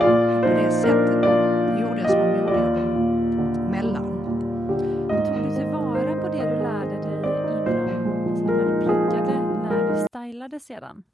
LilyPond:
<<
  \new Staff \with { instrumentName = "Grand piano" } { \time 6/8 \key aes \lydian \tempo 4. = 48 <f' d''>8 <ees' c''>8 <d' bes'>8 <f' d''>4 <g' ees''>8 | <f' d''>2 r8 g'8 | ees''4 c''8 ees''4 d''8 | c''4 bes'8 aes'4 bes'8 | }
  \new Staff \with { instrumentName = "Grand piano" } { \clef bass \time 6/8 \key aes \lydian bes,8 f8 bes,8 f8 bes,8 f8 | ees,8 bes,8 d8 g8 bes,8 d8 | aes,16 ees16 c'16 ees16 c'16 ees'16 ees16 aes'16 c'16 ees16 c'16 ees'16 | bes,16 f16 aes16 f16 aes16 ees'16 f16 f'16 aes16 f16 aes16 ees'16 | }
>>